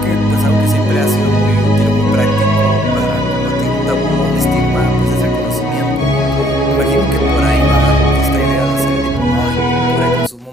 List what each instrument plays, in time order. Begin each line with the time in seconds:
Already playing: double bass section G#1, cello section G#2, felt piano G#2, french horn section G#3 B3, viola section D#4, flute B4, violin section D#5 G#5 B5
0.05 felt piano G#3 B3 D#4
0.45 felt piano G#3 B3 D#4, flute D#5
0.85 felt piano G#3 B3 D#4, viola section F#4, flute C#5
1.23 felt piano D#2, viola section G#4, flute B4
1.64 felt piano G#3 B3 D#4, flute C#5
2.04 felt piano G#3 B3 D#4, flute B4, viola section C#5
2.45 felt piano D#3 G#3 B3, flute E5
2.82 double bass section B1, felt piano B1, cello section B2, french horn section D#3 C#4, viola section B4, violin section C#5 D#5, flute D#5
3.23 felt piano C#4 D#4, flute C#5
3.62 felt piano C#4 D#4, viola section G#4, flute D#5
4.00 felt piano D#3 C#4, flute E5
4.40 felt piano F#2, viola section F#4, flute F#5
4.81 felt piano C#4 D#4
5.20 felt piano C#4 D#4, flute D#5
5.59 felt piano C#4 D#4, viola section D#4, flute F#5
5.98 double bass section C#2, felt piano C#2, cello section C#3, french horn section E3, viola section G#4, violin section C#5 G#5 C#6, flute E5
6.18 violin section E5 G#5 C#6
6.39 felt piano C#4 E4 G#4, violin section C#5 G#5 C#6, flute D#5
6.58 violin section E5 G#5 C#6
6.80 felt piano C#4 E4 G#4, violin section C#5 G#5 C#6, flute E5
6.99 violin section E5 G#5 C#6
7.20 felt piano C#4 E4 G#4, violin section C#5 G#5 C#6, viola section D#5, flute F#5
7.41 violin section E5 G#5 C#6
7.60 felt piano G#2, violin section C#5 G#5 C#6, flute G#5
7.81 violin section E5 G#5 C#6
7.99 felt piano C#4 E4 G#4, violin section C#5 G#5 C#6, flute F#5
8.19 violin section E5 G#5 C#6
8.38 felt piano C#4 E4 G#4, viola section C#5, violin section C#5 G#5 C#6, flute E5
8.60 violin section E5 G#5 C#6
8.78 felt piano C#4 E4 G#4, violin section C#5 G#5
8.84 violin section C#6
9.00 violin section E5 G#5 C#6
9.18 double bass section E1, felt piano E2, cello section E2, french horn section E3 B3, viola section B4, violin section B4 G#5 B5, flute G#5
9.39 violin section E5 G#5 B5
9.57 felt piano B3 E4 G#4, violin section B4 G#5 B5, flute F#5
9.76 violin section E5 G#5 B5
9.97 felt piano B3 E4 G#4, violin section B4 G#5 B5, flute E5
10.17 violin section E5 G#5 B5